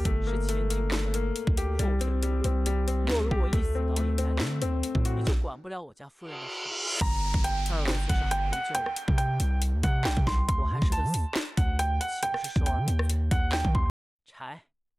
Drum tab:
HH |x---x-x---x-x-x-|x-x-x-x-x-x-----|x---x-x---x-x-x-|----------------|
CP |--------x-------|------------x---|--------x-------|----------------|
SD |--------o-------|------------o---|--------o-------|o---------------|
BD |o------------o--|--------------o-|o------------o--|o---------------|

HH |x---x-x---x-x-x-|x-x-x-x-x-x-----|x---x-x---x-x-x-|x-x-x-x-x-x-----|
CP |--------x-------|------------x---|--------x-------|------------x---|
SD |--------o-------|-r----------o-o-|--------o-------|-r-----r----o---|
BD |o--o------o-----|---o------o--oo-|o--o------o-----|---o------o--oo-|